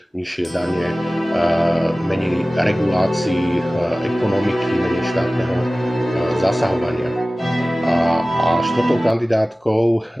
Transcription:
0.45 E1 E2 E4 G4 B4, triangle
2.20 F#4 A4 C5
3.90 B1 B2 E4 G4 B4
5.62 D#4 A4 C5
7.15 F#5
7.38 E1 E2 B3 G4 E5
7.61 E4 B4
7.82 E1 E2 B3 G4 E5
8.03 E4 B4 A5
8.24 E1 E2 B3 G4 E5 B5
8.46 E4 B4
8.68 E1 E2 B3 G4 E5
8.89 E4 B4 A5

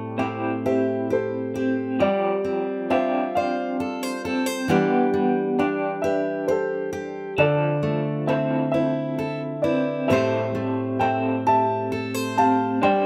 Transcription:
Already playing: A2 G3 A3 C4 G4
0.18 C4 E4 G4
0.66 G4 C5 E5
1.10 G4 A4 C5
1.54 C4 G4
1.99 F3 G3 G4 D5
2.45 C4
2.90 C4 D4 F4 G4 C5 E5
3.35 C5 D5 F5
3.80 A4
4.03 C5
4.25 C4 A4
4.46 C5
4.68 E3 G3 B3 D4 G4
5.14 G3
5.59 D4 G4
6.02 G4 B4 E5
6.48 G4 A4 C5
6.93 G4
7.38 D3 F3 A4 D5
7.83 A3
8.27 C4 E4 A4 C5 E5
8.72 E4 C5 E5
9.19 A4
9.62 C4 E4 B4 D5
10.08 A2 G3 A3 C4 G4 A4 C5 E5
10.13 C5
10.55 A3
10.99 C4 A4 E5 G5
11.47 G4 E5 A5
11.92 A4
12.14 C5
12.36 C4 G4 F5 A5
12.82 G3 D4 C5 D5 G5

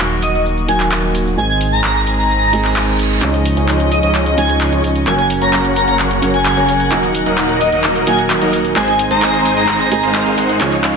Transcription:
Already playing: D#1 D#3 F#3 A#3 F#4
0.22 D#5, open hi-hat, shaker
0.34 D#5, shaker
0.46 shaker
0.57 shaker
0.68 D#3 F#3 A#3 F#4 G#5, open hi-hat, shaker
0.80 clap, shaker
0.92 clap, shaker
1.15 open hi-hat, shaker
1.26 shaker
1.37 G#1 D#3 G#3 C4 G#4 G#5, shaker
1.49 G#5, shaker
1.61 open hi-hat, shaker
1.72 A#5, shaker
1.84 clap, shaker
1.96 shaker
2.07 open hi-hat, shaker
2.18 A#5, shaker
2.30 reverse cymbal, shaker
2.42 shaker
2.52 D#3 G#3 C4 G#4, open hi-hat, shaker
2.65 clap, shaker
2.76 clap, shaker
2.88 shaker
2.99 open hi-hat, shaker
3.11 shaker
3.21 C#2 C#3 F3 G#3 C#4 D#4 F4 G#4 C#5 D#5, clap, closed hi-hat, shaker
3.34 closed hi-hat, shaker
3.45 open hi-hat, shaker
3.57 C#2 F3 C#4 D#4 G#4 C#5, closed hi-hat, shaker
3.69 clap, closed hi-hat, shaker
3.80 closed hi-hat
3.92 D#5, open hi-hat, shaker
4.03 C#2 F3 C#4 D#4 G#4 C#5 D#5, closed hi-hat, shaker
4.15 clap, closed hi-hat, shaker
4.26 closed hi-hat, shaker
4.37 C#2 C#3 F3 G#3 C#4 D#4 G#4 C#5 G#5, open hi-hat, shaker
4.49 closed hi-hat, shaker
4.61 clap, closed hi-hat, shaker
4.72 C#2 F3 C#4 D#4 G#4 C#5, closed hi-hat
4.84 open hi-hat, shaker
4.95 closed hi-hat, shaker
5.06 F#1 C#3 F#3 A#3 C#4 F#4 A#4 C#5 F#5 G#5, clap, closed hi-hat, shaker
5.18 G#5, closed hi-hat, shaker
5.30 open hi-hat, shaker
5.42 F#1 F#3 A#3 C#4 A#4 C#5 A#5, closed hi-hat, shaker
5.53 A#5, clap, closed hi-hat, shaker
5.65 closed hi-hat
5.76 A#5, open hi-hat, shaker
5.88 F#1 F#3 A#3 C#4 A#4 C#5 A#5, closed hi-hat, shaker
5.99 clap, closed hi-hat, shaker
6.11 closed hi-hat, shaker
6.22 F#1 C#3 F#3 A#3 C#4 F#4 A#4 C#5, open hi-hat, shaker
6.34 G#5, closed hi-hat, shaker
6.45 clap, closed hi-hat, shaker
6.57 F#1 F#3 A#3 C#4 A#4 C#5, closed hi-hat
6.68 open hi-hat, shaker
6.80 closed hi-hat, shaker
6.90 D#1 D#3 F#3 A#3 D#4 F#4 A#4 D#5, clap, closed hi-hat, shaker
7.03 closed hi-hat, shaker
7.15 open hi-hat, shaker
7.26 D#1 F#3 A#3 D#4 A#4 D#5, closed hi-hat, shaker
7.38 clap, closed hi-hat, shaker
7.49 closed hi-hat
7.61 D#5, open hi-hat, shaker
7.72 D#1 F#3 A#3 D#4 A#4 D#5, closed hi-hat, shaker
7.84 clap, closed hi-hat, shaker
7.95 closed hi-hat, shaker
8.06 D#1 D#3 F#3 A#3 D#4 F#4 A#4 D#5 G#5, open hi-hat, shaker
8.18 closed hi-hat, shaker
8.30 clap, closed hi-hat, shaker
8.42 D#1 F#3 A#3 D#4 A#4 D#5, closed hi-hat
8.53 open hi-hat, shaker
8.65 closed hi-hat, shaker
8.75 G#1 D#3 G#3 C4 D#4 G#4 C5 D#5 G#5, clap, closed hi-hat, shaker
8.88 G#5, closed hi-hat, shaker
8.99 open hi-hat, shaker
9.11 G#1 G#3 C4 D#4 C5 D#5 A#5, closed hi-hat, shaker
9.22 clap, closed hi-hat, shaker
9.34 closed hi-hat
9.45 open hi-hat, shaker
9.57 G#1 G#3 C4 D#4 C5 D#5 A#5, closed hi-hat, shaker
9.68 clap, closed hi-hat, shaker
9.80 closed hi-hat, shaker
9.91 D#3 G#3 C4 G#4, open hi-hat, shaker
10.03 G#1 G#3 C4 D#4 C5 F5, closed hi-hat, shaker
10.15 clap, closed hi-hat, shaker
10.26 G#1 G#3 C4 D#4 C5 F5, closed hi-hat, shaker
10.38 G#1 G#3 C4 D#4 C5 F#5, open hi-hat, shaker
10.49 closed hi-hat, shaker
10.60 C#2 C#3 F3 G#3 C#4 D#4 G#4 C#5 F5, clap, closed hi-hat, shaker
10.72 closed hi-hat, shaker
10.84 clap, open hi-hat, shaker

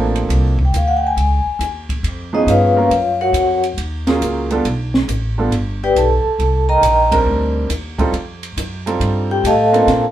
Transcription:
Already playing: A1 F3 A#3 C4 D4 A4
0.16 ride
0.29 C2, ride
0.59 kick
0.65 G5
0.72 D2, hi-hat pedal, ride
0.77 F5
0.88 F#5
0.97 G5
1.07 G#5
1.16 C#2, ride
1.45 muted upright bass stroke
1.59 D#2, hi-hat pedal, ride
1.89 kick, ride
2.03 F2, ride
2.33 F3 B3 C#4 D#4 G#4 D#5
2.46 G2 F4 B4 C#5 F5, hi-hat pedal, ride
2.76 F#3 A#3 C#4 F4 A#4
2.90 F#2, ride
3.21 F#4 A#4 C#5 F#5
3.33 F2, hi-hat pedal, ride
3.64 ride
3.77 D#2, ride
4.07 F#3 A#3 C#4 F4 G#4, snare, ride
4.21 C#2, hi-hat pedal, ride
4.51 G3 B3 D4 F4 A4, ride
4.65 B1, ride
4.94 snare
5.08 A1, hi-hat pedal, ride
5.38 G3 B3 D4 F4 A4
5.51 G1, ride
5.84 G4 B4 D5 G5
5.95 B1 A4 A5, hi-hat pedal, ride
6.24 muted upright bass stroke
6.39 C2, ride
6.69 A#4 D#5 G5 A#5
6.82 A#1, hi-hat pedal, ride
7.11 G3 C4 D4 D#4 A#4, kick, ride
7.26 D2
7.69 D#2, hi-hat pedal, ride
7.98 G3 C4 D#4 F4 A4, kick, ride
8.13 F2, ride
8.43 ride
8.57 F#2, hi-hat pedal, ride
8.86 G3 C4 D#4 F4 A4, ride
9.00 G2, ride
9.31 G4 G5
9.44 A2 A4 D#5 F5 A5, hi-hat pedal, ride
9.72 A#3 C4 D4 F4 A4, ride
9.87 A#2, snare, ride

